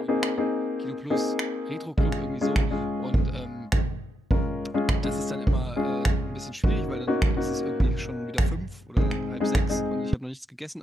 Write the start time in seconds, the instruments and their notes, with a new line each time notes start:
0.08 grand piano A#3 C4 D#4 G#4
0.23 finger snap
0.37 grand piano A#3 C4 D#4 G#4
1.10 grand piano A#3 C4 D#4 G#4
1.39 finger snap
1.97 grand piano G#3 C#4 F4 G#4, kick
2.12 finger snap
2.41 grand piano G#3 C#4 F4 G#4
2.56 finger snap, kick
2.71 grand piano G#3 C#4 F4 G#4
3.14 kick
3.72 finger snap, kick
4.31 grand piano G#3 C#4 F4 A#4, kick
4.74 grand piano G#3 C#4 F4 G#4
4.89 finger snap, kick
5.03 grand piano G#3 C#4 F4 G#4
5.47 kick
5.76 grand piano G#3 C#4 F4 G#4
6.05 finger snap, kick
6.64 grand piano A#3 C#4 D#4 F#4, kick
7.07 grand piano A#3 C#4 D#4 F#4
7.22 finger snap, kick
7.36 grand piano A#3 C#4 D#4 F#4
7.80 kick
8.38 finger snap, kick
8.97 grand piano G#3 C4 D#4 G#4, kick
9.11 finger snap
9.40 grand piano G#3 C4 D#4 G#4
9.55 finger snap, kick
9.69 grand piano G#3 C4 D#4 G#4